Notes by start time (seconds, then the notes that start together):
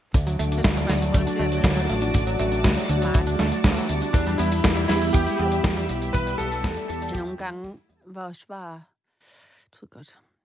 0.14 D2 D3 F#4 D5 A5 D6, kick, closed hi-hat
0.27 F#3, closed hi-hat
0.39 D2 F#3 A3 D4 F#4, closed hi-hat
0.52 D4, closed hi-hat
0.64 D2 A3, kick, snare, closed hi-hat
0.77 F#3, closed hi-hat
0.89 D2 D3 F#3 A3 D4 F#4, snare, closed hi-hat
1.02 F#3, closed hi-hat
1.14 D2 A3, kick, closed hi-hat
1.27 D4, closed hi-hat
1.39 D2 F#3 A3 D4 F#4
1.52 F#3, closed hi-hat
1.64 D2 D3, kick, snare, closed hi-hat
1.77 F#3 A3 D4 F#4, closed hi-hat
1.89 A1 F#3 A3 D4 F#4, closed hi-hat
2.02 D4, closed hi-hat
2.14 A1 D3, kick, closed hi-hat
2.27 F#3, closed hi-hat
2.39 A1 F#3 A3 D4 F#4, closed hi-hat
2.52 D4, closed hi-hat
2.64 D2 A3, kick, snare, closed hi-hat
2.77 F#3, closed hi-hat
2.89 D2 D3 F#3 A3 D4 F#4, closed hi-hat
3.02 F#3, closed hi-hat
3.14 D2 A3, kick, closed hi-hat
3.27 D4, closed hi-hat
3.39 D2 F#3 A3 D4 F#4, snare
3.52 F#3, closed hi-hat
3.64 D2 D3, kick, snare, closed hi-hat
3.77 F#3 A3 D4 F#4, closed hi-hat
3.89 D2 G3 A3 B3 E4 G4, closed hi-hat
4.02 D4, closed hi-hat
4.13 E2 E3 D4 G4 E5 B5 E6, kick, closed hi-hat
4.27 G3, closed hi-hat
4.38 E2 G3 B3 E4 G4, closed hi-hat
4.52 E4, closed hi-hat
4.64 E2 B3, kick, snare, closed hi-hat
4.77 G3, closed hi-hat
4.88 E2 E3 G3 B3 E4 G4, snare, closed hi-hat
5.02 G3, closed hi-hat
5.13 E2 B3 G4, kick, closed hi-hat
5.27 E4, closed hi-hat
5.39 E2 G3 B3 E4 G4
5.52 G3, closed hi-hat
5.64 E2 E3, kick, snare, closed hi-hat
5.77 G3 B3 E4 G4, closed hi-hat
5.89 B1 G3 B3 E4 G4, closed hi-hat
6.02 E4, closed hi-hat
6.13 B1 E3 B4, kick, closed hi-hat
6.27 G3, closed hi-hat
6.38 B1 G3 B3 E4 G4 A4, closed hi-hat
6.52 E4, closed hi-hat
6.64 E2 B3, kick, snare, closed hi-hat
6.77 G3, closed hi-hat
6.88 E2 E3 G3 B3 E4 G4 A4, closed hi-hat
7.02 G3, closed hi-hat
7.13 E2 B3 G4, kick, closed hi-hat
7.27 E4, closed hi-hat
7.38 E2 G3 B3 E4 A4, snare
7.52 G3 B3 E4 A4, closed hi-hat
7.64 E2 E3, kick, snare, closed hi-hat
7.77 G3, closed hi-hat
7.89 E2 G3 B3 E4 G4, closed hi-hat
8.02 E4, closed hi-hat